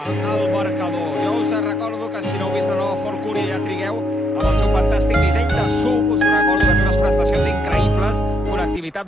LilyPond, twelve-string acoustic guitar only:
\new Staff \with { instrumentName = "Twelve-string acoustic guitar" } { \time 6/8 \key aes \mixolydian \tempo 4. = 55 <aes, des ges des' ees' aes'>4. <aes, des ges des' ees' aes'>4. | <aes, des ges des' ees' aes'>4. <aes, des ges des' ees' aes'>4. | <aes, des ges des' ees' aes'>4 <ges des' ees' aes'>8 <aes, des ges des' ees' aes'>4 <ges des' ees' aes'>8 | <aes, des ges des' ees' aes'>4 <ges des' ees' aes'>8 <aes, des ges des' ees' aes'>4 <ges des' ees' aes'>8 | }